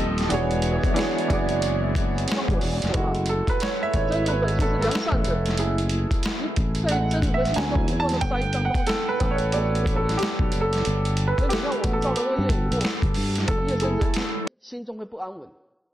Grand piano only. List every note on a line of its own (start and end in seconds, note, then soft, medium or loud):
0.00 0.25 F3 medium
0.00 0.26 C4 medium
0.00 0.26 G4 medium
0.00 0.27 A4 medium
0.00 0.28 D#5 medium
0.28 0.91 E3 medium
0.28 0.92 B3 medium
0.28 0.92 D4 medium
0.28 0.93 F#4 medium
0.28 0.93 G#4 medium
0.34 0.94 C#5 loud
0.94 1.26 E3 medium
0.94 1.26 B3 medium
0.94 1.27 D4 medium
0.94 1.27 F#4 medium
0.94 1.28 G#4 medium
0.99 1.28 C#5 loud
1.28 2.52 E3 medium
1.28 2.53 B3 medium
1.28 2.53 D4 medium
1.28 2.54 F#4 medium
1.28 2.54 G#4 medium
1.33 2.55 D5 medium
2.94 3.89 G#3 medium
2.94 3.89 A3 soft
2.94 3.89 E4 medium
2.94 3.29 F#4 medium
3.29 3.47 A4 medium
3.50 3.60 B4 medium
3.62 3.80 C#5 medium
3.83 3.94 E5 loud
3.94 4.23 G#3 soft
3.94 4.24 A3 soft
3.94 4.24 E4 soft
3.94 4.25 C#5 medium
4.28 4.61 B4 medium
4.61 4.80 A4 medium
4.81 6.41 A4 medium
5.59 6.05 A3 soft
5.59 6.05 E4 medium
5.59 6.05 G#4 medium
6.91 7.20 G#3 soft
6.91 7.20 A3 soft
6.91 7.20 E4 soft
6.91 7.36 F#5 medium
7.34 7.56 E5 medium
7.56 8.18 F#3 medium
7.56 8.19 C4 medium
7.56 8.19 E4 medium
7.56 8.01 G#5 medium
8.00 8.22 A5 loud
8.21 9.53 A3 medium
8.21 9.53 B3 soft
8.21 8.63 F#5 medium
8.21 8.66 G5 loud
8.65 8.88 F#5 medium
8.87 9.07 A4 medium
9.09 9.32 B4 medium
9.31 9.36 C#5 medium
9.53 9.83 A3 soft
9.53 9.84 B3 soft
9.53 9.84 F#4 soft
9.53 9.94 D5 medium
9.96 10.19 A4 medium
10.17 10.59 G4 medium
10.61 11.24 A4 medium
11.28 11.51 B4 medium
11.49 11.91 G4 medium
11.83 12.78 A3 soft
11.83 12.79 B3 soft
11.83 12.79 F#4 medium
11.93 12.89 A4 medium
13.48 14.43 A4 medium
13.81 14.48 A3 soft
13.81 14.48 E4 medium
13.81 14.48 G#4 soft